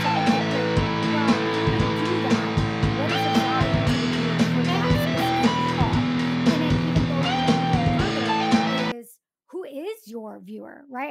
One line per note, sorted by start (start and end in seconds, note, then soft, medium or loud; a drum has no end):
0.00 1.01 A2 medium
0.00 1.04 E3 loud
0.00 1.01 A3 loud
0.00 ride medium
0.06 0.15 A5 medium
0.16 0.39 G5 loud
0.26 snare loud
0.26 ride loud
0.41 0.52 E5 medium
0.51 0.78 B4 medium
0.51 ride medium
0.76 2.28 E4 loud
0.76 kick loud
0.76 ride loud
1.02 1.27 A2 medium
1.02 1.30 E3 medium
1.02 1.27 A3 medium
1.02 ride medium
1.27 1.77 A2 medium
1.27 1.79 E3 medium
1.27 1.79 A3 medium
1.27 snare loud
1.27 ride loud
1.54 ride medium
1.67 kick medium
1.78 3.06 A2 medium
1.78 3.09 E3 loud
1.78 3.07 A3 loud
1.78 kick medium
1.78 ride medium
2.05 ride medium
2.30 snare loud
2.30 ride loud
2.57 kick medium
2.57 ride medium
2.83 kick loud
2.83 ride loud
3.08 3.33 A2 medium
3.08 3.36 E3 medium
3.08 3.33 A3 loud
3.08 3.62 G5 loud
3.08 ride medium
3.34 3.84 A2 medium
3.34 3.89 E3 medium
3.34 3.86 A3 medium
3.34 snare loud
3.34 ride loud
3.61 3.85 E5 loud
3.61 kick medium
3.61 ride medium
3.74 kick medium
3.86 5.14 E2 medium
3.86 5.14 B2 loud
3.86 5.14 E3 loud
3.86 kick loud
3.86 crash loud
4.13 ride medium
4.39 snare loud
4.39 ride loud
4.64 4.78 G4 medium
4.64 ride medium
4.84 4.93 B4 medium
4.90 kick loud
4.90 ride loud
4.96 5.05 D5 medium
5.07 5.17 E5 medium
5.15 5.39 E2 medium
5.15 5.40 B2 medium
5.15 5.43 E3 loud
5.15 snare soft
5.15 ride medium
5.22 5.44 G5 medium
5.41 5.91 E2 medium
5.41 5.92 B2 medium
5.41 5.96 E3 medium
5.41 snare loud
5.41 ride loud
5.46 5.69 B5 loud
5.68 ride medium
5.81 kick medium
5.93 7.21 E2 loud
5.93 7.22 B2 loud
5.93 7.21 E3 loud
5.93 kick loud
5.93 ride loud
6.19 ride medium
6.46 snare loud
6.46 ride loud
6.70 kick medium
6.70 ride medium
6.96 kick loud
6.96 ride loud
7.22 7.46 E2 medium
7.22 7.47 B2 medium
7.22 7.50 E3 medium
7.22 7.79 G5 loud
7.22 ride medium
7.47 7.98 E2 medium
7.47 7.99 B2 medium
7.47 8.01 E3 medium
7.47 snare loud
7.47 ride loud
7.73 kick medium
7.73 ride medium
7.79 7.99 F5 loud
7.86 kick medium
7.99 8.92 A2 medium
7.99 8.92 E3 loud
7.99 8.92 A3 loud
7.99 kick loud
7.99 crash loud
8.25 8.40 A5 loud
8.25 ride medium
8.40 8.65 G5 loud
8.51 snare loud
8.51 ride loud
8.67 8.78 E5 medium
8.77 8.92 B4 medium
8.77 ride medium